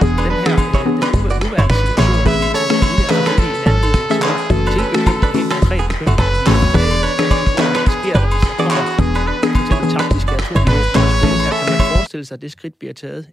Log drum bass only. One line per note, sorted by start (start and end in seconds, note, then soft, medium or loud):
0.01 0.35 E1 loud
1.14 1.47 F#1 medium
1.58 1.67 F#1 loud
1.70 1.91 G#1 loud
1.98 2.53 A1 loud
3.66 4.00 G#1 loud
4.50 4.84 F#1 loud
5.62 5.96 E1 loud
6.06 6.15 F#1 medium
6.18 6.40 F#1 medium
6.46 6.68 G#1 loud
6.74 7.08 E1 loud
8.14 8.48 F#1 loud
8.99 9.32 E1 loud
10.11 10.44 F#1 medium
10.55 10.64 F#1 loud
10.67 10.88 G#1 loud
10.95 11.50 A1 loud